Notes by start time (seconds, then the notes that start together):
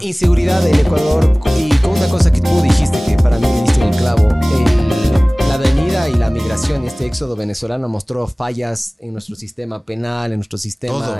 0.23 F2, kick, closed hi-hat, cabasa, shaker
0.37 high conga, cabasa
0.47 G#3 D#4 F4 G4 C5, open hi-hat, high bongo, shaker
0.61 muted clean electric guitar stroke, closed hi-hat, cabasa, shaker
0.72 kick, snare, closed hi-hat, high conga, cabasa, shaker
0.85 F2, muted clean electric guitar stroke, high bongo, cabasa
0.96 G4 G#4 D#5 F5, open hi-hat, low conga, shaker
1.10 D#2, closed hi-hat, high conga, cabasa, shaker
1.21 G#3 D#4 F4 G4 C5, kick, closed hi-hat, cabasa, shaker
1.34 high bongo, cabasa
1.46 C2 G#3 D#4 F4 G4 G#4 C5 D#5 F5, open hi-hat, shaker
1.59 closed hi-hat, high conga, cabasa, shaker
1.71 kick, snare, closed hi-hat, high bongo, cabasa, shaker
1.83 F2 G4 G#4 D#5 F5, cabasa
1.95 G#3 D#4 F4 G4 C5, open hi-hat, high conga, shaker
2.08 closed hi-hat, cabasa, shaker
2.20 F2, kick, closed hi-hat, high bongo, cabasa, shaker
2.33 high conga, cabasa
2.43 G#3 D#4 F4 C5 G5, open hi-hat, shaker
2.57 muted clean electric guitar stroke, closed hi-hat, high bongo, cabasa, shaker
2.68 kick, snare, closed hi-hat, high conga, cabasa, shaker
2.82 F2, muted clean electric guitar stroke, cabasa
2.93 G4 G#4 D#5 F5, open hi-hat, low conga, shaker
3.07 D#2, kick, closed hi-hat, high bongo, high conga, cabasa, shaker
3.18 kick, closed hi-hat, cabasa, shaker
3.31 open hi-hat, low conga, cabasa
3.43 C2 G#3 D#4 F4 G4 G#4 C5 D#5 F5 G5, open hi-hat, high bongo, shaker
3.56 closed hi-hat, high conga, cabasa, shaker
3.67 kick, snare, closed hi-hat, cabasa, shaker
3.80 F2 G#3 D#4 F4 G4 G#4 C5 D#5 F5, low conga, cabasa
3.91 open hi-hat, high bongo, high conga, shaker
4.06 closed hi-hat, cabasa, shaker
4.17 D#2 F5, kick, closed hi-hat, cabasa, shaker
4.30 high bongo, high conga, cabasa
4.41 G3 C#4 D#4 F4 C6, open hi-hat, shaker
4.54 muted clean electric guitar stroke, closed hi-hat, cabasa, shaker
4.66 D#5, kick, snare, closed hi-hat, high conga, cabasa, shaker
4.79 D#2, muted clean electric guitar stroke, high bongo, cabasa
4.90 G4 C5 C#5 F5, open hi-hat, low conga, shaker
5.04 C#2, closed hi-hat, high conga, cabasa, shaker
5.15 G3 C#4 D#4 F4 C5, kick, closed hi-hat, high bongo, cabasa, shaker
5.29 cabasa
5.39 A#1 G3 C#4 D#4 F4 G4 C5 C#5 F5, open hi-hat, shaker
5.53 closed hi-hat, high conga, cabasa, shaker
5.65 C#5, kick, snare, closed hi-hat, high bongo, cabasa, shaker
5.77 D#2 G4 C5 C#5 F5, cabasa
5.89 G3 C#4 D#4 F4 C5 D#5, open hi-hat, high conga, shaker
6.02 closed hi-hat, high bongo, cabasa, shaker
6.14 D#2, kick, closed hi-hat, cabasa, shaker
6.26 high conga, cabasa
6.37 G3 C#4 D#4 F4 C6, open hi-hat, shaker
6.51 muted clean electric guitar stroke, closed hi-hat, high bongo, cabasa, shaker
6.62 kick, snare, closed hi-hat, high conga, cabasa, shaker
6.75 D#2, muted clean electric guitar stroke, cabasa
6.87 G4 C5 C#5 F5, open hi-hat, high bongo, low conga, shaker
7.00 C#2, kick, closed hi-hat, high conga, cabasa, shaker
7.12 kick, closed hi-hat, cabasa, shaker
7.25 open hi-hat, low conga, cabasa
7.36 G4 C5 C#5 F5, open hi-hat, high bongo, shaker
7.50 closed hi-hat, high conga, cabasa, shaker
7.61 kick, snare, closed hi-hat, cabasa, shaker
7.74 G3 C#4 D#4 F4 G4 C5 C#5 F5, high bongo, low conga, cabasa
7.86 open hi-hat, high conga, shaker
7.98 C#2 G3 C#4 D#4 F4 C#5, closed hi-hat, cabasa, shaker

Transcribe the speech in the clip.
inseguridad del Ecuador y con una cosa que tú dijiste que para mí le diste en el clavo, el la venida y la migración y este éxodo venezolano mostró fallas en nuestro sistema penal, en nuestro sistema, Todo.